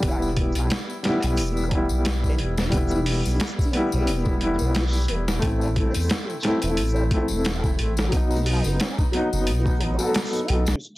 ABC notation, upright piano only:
X:1
M:4/4
L:1/16
Q:"Swing 16ths" 1/4=89
K:Em
V:1 name="Upright piano"
[G,B,E]6 [G,B,E]4 [G,B,E] z4 z | [G,B,E]6 [G,B,E]4 [G,B,E] z4 z | [A,CE]6 [A,CE]4 [A,CE] z4 z | [F,B,^D]6 [F,B,D]4 z [F,B,A] z4 |]